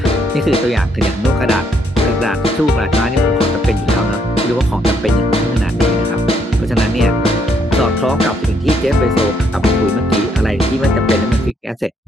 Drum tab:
HH |x-xxx-x-x-x-x-xx|x-xxx-x-x-x-x-xx|x-x-x-x-x-x-x-xx|x-xxx-x-x-x-x-x-|
SD |o---o---o---o---|o---o---o---o-o-|o---o---o---o---|o---o---o---o-o-|
BD |o-----o-o-o---o-|o-----o-o-o---o-|o-----o-o-o---o-|o-----o-o-o---o-|

HH |x-xxx-x-x-x-x-xx|x-x-x-x-x-x-x-x-|
SD |o---o---o---o---|o---o---o---o-o-|
BD |o-----o-o-o---o-|o-----o-o-o---o-|